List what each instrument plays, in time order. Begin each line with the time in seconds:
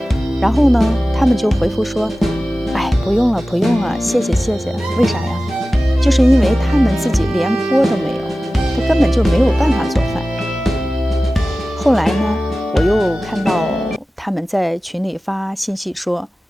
Already playing: fiddle E4
0.09 upright bass C2, steel-string acoustic guitar C3, tonewheel organ E4 G4 A#4, kick, snare
0.54 tonewheel organ E4 G4 C5, snare
0.79 steel-string acoustic guitar E3 G3 C4 E4, tonewheel organ E4 G4 C5, snare, hi-hat pedal
1.25 steel-string acoustic guitar C4 E4, snare
1.50 upright bass G1, steel-string acoustic guitar G2, tonewheel organ E4 G4 C5, kick, snare
1.95 snare
2.09 snare
2.21 upright bass A1, steel-string acoustic guitar E3 G3 C4 E4, tonewheel organ E4 G4 C5, snare, hi-hat pedal
2.66 steel-string acoustic guitar C4 E4, snare
2.91 upright bass A#1, steel-string acoustic guitar A#2, tonewheel organ F4 A#4 D5, kick, snare
3.35 tonewheel organ F4 A#4 D5, snare
3.61 steel-string acoustic guitar F3 A#3 D4 F4, tonewheel organ F4 A#4 D5, snare, hi-hat pedal
4.06 snare
4.20 snare
4.32 upright bass F2, steel-string acoustic guitar A2, tonewheel organ F4 A#4 C5, kick, snare
4.77 fiddle C6, snare
4.90 snare
5.02 steel-string acoustic guitar A#2, tonewheel organ F4 A#4 D5, fiddle A#5, snare, hi-hat pedal
5.27 fiddle C6
5.47 fiddle G5, snare
5.60 snare
5.72 upright bass C2, steel-string acoustic guitar C3, tonewheel organ E4 G4 C5, fiddle D#5, kick, snare
5.97 fiddle C5
6.17 tonewheel organ E4 G4 C5, fiddle D#5, snare
6.31 snare
6.43 steel-string acoustic guitar E3 G3 C4 E4, tonewheel organ E4 G4 C5, fiddle A#4, snare, hi-hat pedal
6.67 fiddle G4
6.87 fiddle D#4, snare
7.01 snare
7.13 upright bass G1, steel-string acoustic guitar G2, tonewheel organ E4 G4 A4, fiddle G4, kick, snare
7.58 snare
7.83 steel-string acoustic guitar E3 G3 C4 E4, tonewheel organ E4 G4 C5, snare, hi-hat pedal
8.29 snare
8.42 snare
8.54 upright bass C2, steel-string acoustic guitar C3, tonewheel organ E4 G4 C5, fiddle G5, kick, snare, crash
8.79 fiddle E5
8.99 fiddle D5, snare
9.24 steel-string acoustic guitar E3 G3 C4 E4, tonewheel organ E4 G4 C5, fiddle C5, kick, snare, hi-hat pedal
9.49 fiddle A4
9.69 steel-string acoustic guitar C4 E4, fiddle G4, snare
9.83 snare
9.95 upright bass A#1, steel-string acoustic guitar A#2, tonewheel organ E4 G4 C5, fiddle E4, kick, snare
10.19 fiddle E4
10.39 pedal steel guitar E5, snare
10.65 upright bass C2, steel-string acoustic guitar C3, tonewheel organ E4 G4 C5, kick, snare, hi-hat pedal
11.10 snare
11.23 snare
11.36 upright bass D2, steel-string acoustic guitar D3, tonewheel organ F#4 A4 D5, pedal steel guitar D5, kick, snare, crash
11.59 snare
11.81 snare
11.94 snare
12.06 steel-string acoustic guitar D3 A3 D4 F#4, tonewheel organ F#4 A4 E5, pedal steel guitar D5, snare, hi-hat pedal
12.50 steel-string acoustic guitar D4 F#4, snare
12.76 upright bass A1, steel-string acoustic guitar A2, tonewheel organ F#4 A4 D5, pedal steel guitar F#5, kick, snare
12.99 snare
13.21 snare
13.34 snare
13.46 steel-string acoustic guitar D3 A3 D4 F#4, tonewheel organ F#4 A4 C5, pedal steel guitar E5, snare, hi-hat pedal
13.91 pedal steel guitar D5, snare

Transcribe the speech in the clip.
然后呢，他们就回复说：“哎，不用了，不用了，谢谢谢谢。”为啥呀？就是因为他们自己连锅都没有，他根本就没有办法做饭。后来呢，我又看到他们在群里发信息说